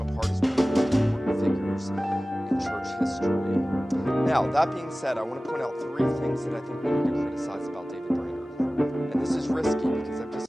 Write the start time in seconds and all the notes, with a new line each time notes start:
Already playing: D2 A3 D4 F#4 A4 F#5
0.22 F#2, closed hi-hat
0.43 snare
0.58 A3 D4 F#4 A4, snare, closed hi-hat
0.75 A3 D4 F#4 A4, snare, closed hi-hat
0.92 A1, snare, closed hi-hat
1.26 G2 A#3 D4 F4 A4, closed hi-hat
1.47 snare
1.63 closed hi-hat
1.97 G5, closed hi-hat
2.04 A5
2.12 G5
2.16 closed hi-hat
2.31 closed hi-hat
2.51 snare
2.66 F5, open hi-hat
3.01 snare, closed hi-hat
3.20 G2 A#3 D4 F4 A4
3.36 closed hi-hat
3.56 snare
3.72 snare, closed hi-hat
3.92 snare
4.05 C3 A#3 C4 D#4 G4 D#5, closed hi-hat
4.26 snare
4.41 closed hi-hat
4.75 closed hi-hat
5.45 A#4, closed hi-hat
5.81 closed hi-hat
5.98 C3 A#3 D4 D#4 G4, snare
6.14 closed hi-hat
6.34 closed hi-hat
6.50 closed hi-hat
6.83 D3 C4 D4 F4 A4, closed hi-hat
7.04 snare
7.18 closed hi-hat
7.54 closed hi-hat
7.73 closed hi-hat
7.89 closed hi-hat
8.10 snare
8.25 open hi-hat
8.59 snare, closed hi-hat
8.78 D3 C4 D4 F4 A4
8.94 closed hi-hat
9.14 snare
9.29 snare, closed hi-hat
9.50 snare
9.63 A3 D4 F#4 A4, closed hi-hat
9.84 snare
9.99 closed hi-hat
10.33 closed hi-hat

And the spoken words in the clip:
apart as one of the most important figures in church history. Now, that being said, I want to point out three things that I think we need to criticize about David Brainerd. And this is risky because I've just